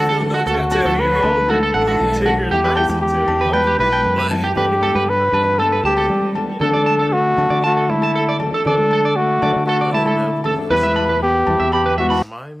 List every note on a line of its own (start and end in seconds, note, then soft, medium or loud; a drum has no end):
0.00 0.42 D3 medium
0.00 0.18 A4 loud
0.08 0.16 A4 medium
0.08 high conga medium
0.20 0.35 F#3 medium
0.20 0.36 A3 medium
0.20 0.36 D4 medium
0.20 0.37 A4 medium
0.20 low conga medium
0.20 low agogo medium
0.34 0.41 F#4 medium
0.46 0.81 D2 medium
0.46 1.01 F#4 medium
0.46 0.54 A4 medium
0.71 0.84 F#3 medium
0.71 0.85 A3 medium
0.71 0.84 D4 medium
0.71 0.80 F#4 medium
0.71 0.82 A4 medium
0.71 low agogo medium
0.85 1.20 D2 medium
0.85 1.01 A3 soft
0.85 1.00 D4 medium
0.85 0.93 A4 medium
0.85 high conga medium
1.00 1.52 B4 loud
1.22 1.70 D2 medium
1.22 low conga medium
1.22 low agogo medium
1.48 1.64 F#3 medium
1.48 1.64 A3 medium
1.48 1.57 F#4 medium
1.48 1.75 A4 medium
1.48 muted nylon-string guitar stroke medium
1.48 high conga medium
1.48 low agogo medium
1.63 1.70 A4 medium
1.74 1.98 A1 medium
1.74 1.87 F#3 soft
1.74 1.87 A3 medium
1.74 1.88 D4 medium
1.74 2.22 A4 medium
1.74 1.87 A4 medium
1.74 1.82 F#5 medium
1.87 2.04 A3 soft
1.87 2.04 D4 soft
1.87 1.95 F#4 medium
1.87 2.03 A4 medium
1.87 high conga medium
1.87 low agogo medium
2.00 2.47 B1 medium
2.00 low conga medium
2.13 high conga medium
2.25 2.41 F#3 medium
2.25 2.42 A3 medium
2.25 2.42 D4 medium
2.25 2.33 F#4 medium
2.25 2.42 A4 medium
2.25 low conga medium
2.25 low agogo medium
2.51 2.86 E2 medium
2.51 2.67 G3 medium
2.51 2.67 B3 medium
2.51 2.68 E4 medium
2.51 2.59 G4 medium
2.51 2.99 G4 medium
2.51 2.68 G4 medium
2.64 2.72 B4 medium
2.76 2.89 G3 medium
2.76 2.90 B3 medium
2.76 2.89 E4 medium
2.76 2.85 G5 medium
2.76 low agogo medium
2.80 2.87 G4 medium
2.89 3.25 E2 medium
2.89 3.06 B3 soft
2.89 3.05 E4 soft
2.89 3.04 G4 medium
2.89 muted clean electric guitar stroke medium
2.89 high conga medium
3.02 3.54 G4 medium
3.28 3.75 E2 medium
3.28 low conga medium
3.28 low agogo medium
3.41 3.49 B4 medium
3.53 3.69 G3 medium
3.53 3.69 B3 medium
3.53 3.70 E4 medium
3.53 3.70 G4 medium
3.53 3.79 B4 loud
3.53 3.61 G5 medium
3.53 high conga medium
3.53 low agogo medium
3.67 3.74 G4 medium
3.79 4.03 B1 medium
3.79 3.92 G3 medium
3.79 3.92 B3 medium
3.79 3.93 E4 medium
3.79 3.91 G4 medium
3.79 4.27 B4 loud
3.79 3.88 B4 medium
3.92 4.09 B3 soft
3.92 4.00 G5 medium
3.92 muted nylon-string guitar stroke medium
3.92 high conga medium
3.92 low agogo medium
4.05 4.52 F#2 medium
4.05 low conga medium
4.18 4.26 B4 medium
4.18 high conga medium
4.30 4.46 G3 soft
4.30 4.46 B3 medium
4.30 4.47 E4 medium
4.30 low conga medium
4.30 low agogo medium
4.44 4.51 G4 medium
4.55 4.91 G2 medium
4.55 4.71 G3 medium
4.55 4.72 B3 medium
4.55 4.72 D4 medium
4.55 5.11 G4 medium
4.55 4.72 A4 medium
4.55 4.65 B4 medium
4.55 low conga medium
4.81 4.94 G3 medium
4.81 4.95 B3 medium
4.81 4.95 D4 medium
4.81 4.90 A4 medium
4.81 4.93 A4 medium
4.81 high conga medium
4.81 low agogo medium
4.94 5.30 G2 medium
4.94 5.12 B3 soft
4.94 5.10 D4 medium
4.94 5.10 A4 medium
4.94 5.03 B4 medium
4.94 high conga medium
5.09 5.60 B4 loud
5.32 5.80 G2 medium
5.32 5.41 B4 medium
5.32 low conga medium
5.32 low agogo medium
5.59 5.74 G3 medium
5.59 5.74 B3 medium
5.59 5.75 D4 medium
5.59 5.84 A4 medium
5.59 5.67 A4 medium
5.59 5.75 A4 medium
5.59 high conga medium
5.59 low agogo medium
5.72 5.80 B4 medium
5.83 6.07 D2 medium
5.83 5.97 G3 medium
5.83 5.98 B3 medium
5.83 6.32 G4 medium
5.83 5.93 A5 medium
5.87 5.98 D4 medium
5.87 5.96 A4 medium
5.97 6.14 B3 soft
5.97 6.13 D4 soft
5.97 6.12 A4 soft
5.97 6.05 A4 medium
5.97 high conga medium
5.97 low agogo medium
6.09 6.57 G3 medium
6.09 low conga medium
6.21 high conga medium
6.35 6.50 G3 medium
6.35 6.51 B3 medium
6.35 6.52 D4 medium
6.35 6.52 A4 medium
6.35 low conga medium
6.35 low agogo medium
6.60 7.34 D3 medium
6.60 6.77 F#3 medium
6.60 6.77 A3 medium
6.60 6.77 D4 medium
6.60 7.15 D4 medium
6.60 6.69 A4 medium
6.60 7.14 A4 medium
6.60 6.78 A4 medium
6.60 low conga medium
6.73 6.81 D5 medium
6.73 high conga medium
6.86 7.02 F#3 medium
6.86 7.03 A3 medium
6.86 6.94 A5 medium
6.86 low agogo medium
6.98 7.07 A4 medium
6.98 high conga medium
7.13 7.64 A3 medium
7.13 7.64 F#4 medium
7.37 7.49 D3 medium
7.37 7.53 F#3 medium
7.37 7.53 A3 medium
7.37 7.54 D4 medium
7.37 7.54 A4 medium
7.37 low conga medium
7.37 low agogo medium
7.50 8.49 D3 medium
7.50 7.58 D5 medium
7.64 7.90 A3 medium
7.64 7.91 F#4 medium
7.64 7.71 A5 medium
7.64 low agogo medium
7.77 7.84 A4 soft
7.88 8.01 F#3 medium
7.88 8.41 A3 medium
7.88 8.01 D4 medium
7.88 8.40 E4 medium
7.88 8.00 A4 medium
7.88 muted clean electric guitar stroke medium
7.88 muted nylon-string guitar stroke medium
7.88 high conga medium
8.02 8.18 A3 soft
8.02 8.17 A4 soft
8.02 8.11 A5 medium
8.02 muted nylon-string guitar stroke soft
8.02 low agogo medium
8.15 8.23 A4 medium
8.29 8.36 D5 medium
8.39 8.52 F#3 medium
8.39 8.53 A3 medium
8.39 8.53 D4 medium
8.39 8.51 A4 medium
8.39 low conga medium
8.39 low agogo medium
8.52 8.69 A3 soft
8.52 8.69 D4 soft
8.52 8.68 A4 soft
8.52 8.62 A4 medium
8.65 9.38 D3 medium
8.65 9.18 D4 medium
8.65 9.17 A4 medium
8.65 8.74 D5 medium
8.65 low conga medium
8.78 high conga medium
8.90 9.06 F#3 medium
8.90 9.07 A3 medium
8.90 9.07 D4 medium
8.90 9.00 A4 medium
8.90 9.08 A4 medium
8.90 low agogo medium
9.05 9.12 D5 medium
9.16 9.65 A3 medium
9.16 9.65 F#4 medium
9.41 9.54 D3 medium
9.41 9.57 F#3 medium
9.41 9.58 A3 medium
9.41 9.59 D4 medium
9.41 9.59 A4 medium
9.41 9.50 D5 medium
9.41 low conga medium
9.41 low agogo medium
9.56 10.54 D3 medium
9.66 9.91 A3 medium
9.66 9.91 F#4 medium
9.66 9.76 A4 medium
9.66 low agogo medium
9.81 9.89 D5 medium
9.93 10.06 F#3 medium
9.93 10.41 A3 medium
9.93 10.07 A3 medium
9.93 10.06 D4 medium
9.93 10.41 E4 medium
9.93 10.05 A4 medium
9.93 10.02 A5 medium
9.93 high conga medium
10.06 10.23 A3 soft
10.06 10.22 D4 soft
10.06 10.22 A4 soft
10.06 10.15 A4 medium
10.06 low agogo medium
10.44 10.57 A3 medium
10.44 10.57 D4 medium
10.44 10.53 A4 medium
10.44 10.55 A4 medium
10.44 low conga medium
10.44 low agogo medium
10.57 10.71 A3 soft
10.57 10.71 D4 soft
10.57 10.70 A4 soft
10.70 11.43 E2 medium
10.70 10.86 G3 medium
10.70 10.86 B3 medium
10.70 11.18 E4 medium
10.70 10.87 E4 medium
10.70 10.87 G4 medium
10.70 10.78 B4 medium
10.70 11.18 B4 loud
10.70 low conga medium
10.83 10.91 E5 medium
10.83 high conga medium
10.95 11.11 G3 medium
10.95 11.12 B3 medium
10.95 11.12 E4 medium
10.95 11.13 G4 medium
10.95 11.04 B5 medium
10.95 low agogo medium
11.08 11.17 B4 medium
11.08 high conga medium
11.22 11.70 B3 medium
11.22 11.70 G4 medium
11.46 11.59 E2 medium
11.46 11.62 G3 medium
11.46 11.63 B3 medium
11.46 11.64 E4 medium
11.46 11.64 G4 medium
11.46 low conga medium
11.46 low agogo medium
11.60 12.23 E2 medium
11.60 11.68 E5 medium
11.72 11.97 B3 medium
11.72 11.97 G4 medium
11.72 11.81 B5 medium
11.72 low agogo medium
11.86 11.93 B4 medium
11.98 12.11 G3 medium
11.98 12.23 B3 medium
11.98 12.12 B3 medium
11.98 12.10 E4 medium
11.98 12.23 F#4 medium
11.98 12.09 G4 medium
11.98 12.06 E5 medium
11.98 high conga medium
12.10 12.23 B3 soft
12.10 12.23 E4 soft
12.10 12.23 G4 soft
12.10 12.18 B5 medium
12.10 low agogo medium